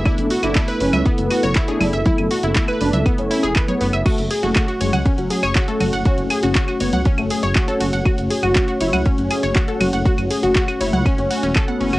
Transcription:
<<
  \new Staff \with { instrumentName = "Synth pluck" } { \time 4/4 \key fis \minor \tempo 4 = 120 e'16 r16 fis'16 e'16 e'16 b'16 b'16 e''16 b16 r16 fis'16 cis''16 e'16 gis'16 e'16 e''16 | e'16 r16 fis'16 e'16 e'16 b'16 b'16 e''16 b16 r16 e'16 gis'16 b'16 cis''16 b16 e''16 | fis'16 r16 gis'16 fis'16 fis'16 fis'16 cis''16 fis''16 cis'16 r16 gis'16 cis''16 fis'16 a'16 fis'16 fis''16 | fis'16 r16 gis'16 fis'16 fis'16 fis'16 cis''16 fis''16 cis'16 r16 gis'16 cis''16 fis'16 a'16 fis'16 fis''16 |
fis'16 r16 gis'16 fis'16 fis'16 fis'16 cis''16 fis''16 cis'16 r16 gis'16 cis''16 fis'16 a'16 fis'16 fis''16 | fis'16 r16 gis'16 fis'16 fis'16 fis'16 cis''16 fis''16 cis'16 r16 fis'16 cis'16 a'16 fis''16 cis'16 fis'16 | }
  \new Staff \with { instrumentName = "Analog synth pad" } { \time 4/4 \key fis \minor <a b e' a'>1~ | <a b e' a'>1 | <a cis' fis' cis''>1~ | <a cis' fis' cis''>1~ |
<a cis' fis' cis''>1~ | <a cis' fis' cis''>1 | }
  \new Staff \with { instrumentName = "Analog synth lead" } { \time 4/4 \key fis \minor d'8 r16 d'8 r16 cis'8 r16 b8 r8 d'8 r16 | e'8 r16 e'8 r16 d'8 r16 cis'8 r8 b8 r16 | a8 r16 a8 r16 gis8 r16 fis8 r8 a8 r16 | cis'8 r16 cis'8 r16 b8 r16 a8 r8 cis'8 r16 |
fis'8 r16 fis'8 r16 e'8 r16 cis'8 r8 fis'8 r16 | fis'8 r16 fis'8 r16 e'8 r16 cis'8 r8 b8 r16 | }
  \new Staff \with { instrumentName = "Detuned saw bass" } { \clef bass \time 4/4 \key fis \minor r16 fis,,16 r16 fis,,16 r8 fis,,16 cis,16 r16 fis,,16 r16 fis,,16 r8 fis,,16 fis,,16 | r16 fis,,16 r16 fis,,16 r8 fis,,16 cis,16 r16 fis,,16 r16 e,,16 r8 fis,,16 fis,,16 | r16 fis,,16 r16 fis,,16 r8 fis,,16 cis,16 r16 fis,,16 r16 fis,,16 r8 fis,,16 fis,,16 | r16 fis,,16 r16 fis,,16 r8 fis,,16 cis,16 r16 fis,,16 r16 fis,,16 r8 fis,,16 fis,,16 |
r16 fis,,16 r16 fis,,16 r8 fis,,16 cis,16 r16 fis,,16 r16 fis,,16 r8 fis,,16 fis,,16 | r16 fis,,16 r16 fis,,16 r8 fis,,16 cis,16 r16 fis,,16 r16 e,,16 r8 fis,,16 fis,,16 | }
  \new DrumStaff \with { instrumentName = "Drums" } \drummode { \time 4/4 <cl hh bd>16 hh16 hho16 <cl hh>16 <hc hh bd>16 hh16 hho16 <cl cgl hh>16 <hh bd>16 hh16 <cl hho>16 hh16 <hc hh bd>16 hh16 <cl cgl hho>16 hh16 | <cgl hh bd>16 <cl hh>16 hho16 hh16 <hc hh bd>16 <cl hh>16 hho16 <cgl hh>16 <cl hh bd>16 hh16 hho16 hh16 <hc cl hh bd>16 <cgl hh>16 hho16 <cl hh>16 | <cl cymc hh bd>16 hh16 <hho cymr>16 hh16 <hc cl hh bd>16 hh16 <hho cymr>16 <cl cgl hh>16 <hh bd>16 hh16 <hho cymr>16 <cl hh>16 <hc hh bd>16 hh16 <cl cgl hho cymr>16 hh16 | <hh bd>16 hh16 <cl hho cymr>16 hh16 <hc hh bd>16 <cl hh>16 <hho cymr>16 <cgl hh>16 <hh bd>16 <cl hh>16 <hho cymr>16 hh16 <hc cl hh bd>16 hh16 <hho cymr>16 hh16 |
<cl hh bd>16 hh16 <hho cymr>16 <cl hh>16 <hc hh bd>16 hh16 <hho cymr>16 <cl cgl hh>16 <hh bd>16 hh16 <cl hho cymr>16 hh16 <hc hh bd>16 hh16 <cl cgl hho cymr>16 hh16 | <hh bd>16 <cl hh>16 <hho cymr>16 hh16 <hc hh bd>16 <cl hh>16 <hho cymr>16 <cgl hh>16 <cl hh bd>16 hh16 <hho cymr>16 hh16 <hc cl hh bd>16 hh16 <hho cymr>16 <cl hh>16 | }
>>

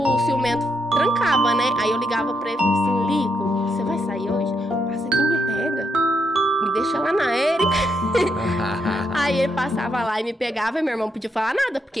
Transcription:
<<
  \new Staff \with { instrumentName = "Glockenspiel" } { \time 6/8 \key bes \major \tempo 4. = 48 bes''4 d'''8 c'''4. | bes''2~ bes''8 r8 | g'''4 e'''8 d'''4. | c'''2~ c'''8 r8 | }
  \new Staff \with { instrumentName = "Felt piano" } { \time 6/8 \key bes \major bes,8 d'8 bes8 d'8 bes8 d'8 | g,8 bes8 g8 bes8 <g d''>8 <bes f''>8 | c8 g'8 e'8 g'8 e'8 g'8 | f,8 a8 f8 a8 f8 a8 | }
>>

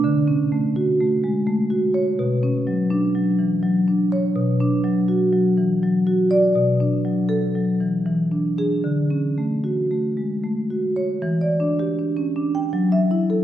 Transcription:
<<
  \new Staff \with { instrumentName = "Marimba" } { \time 3/4 \key d \lydian \tempo 4 = 82 r2 \tuplet 3/2 { r4 cis''8 } | r2 \tuplet 3/2 { r4 cis''8 } | r2 \tuplet 3/2 { r4 d''8 } | r4 a'8 r8 \tuplet 3/2 { r4 gis'8 } |
r2 \tuplet 3/2 { r4 cis''8 } | r4. r16 g''16 r16 e''8 r16 | }
  \new Staff \with { instrumentName = "Marimba" } { \time 3/4 \key d \lydian \tuplet 3/2 { d8 cis'8 a8 fis'8 a8 gis8 a8 fis'4 } | \tuplet 3/2 { b,8 cis'8 fis8 d'8 fis8 e8 fis8 d'4 } | \tuplet 3/2 { b,8 d'8 fis8 fis'8 fis8 e8 fis8 fis'4 } | \tuplet 3/2 { b,8 d'8 fis8~ fis8 fis8 e8 e8 d'8 d'8 } |
\tuplet 3/2 { d8 cis'8 a8 fis'8 a8 gis8 a8 fis'4 } | e16 d''16 d'16 g'16 d'16 cis'16 d'8 fis8 e'16 a'16 | }
>>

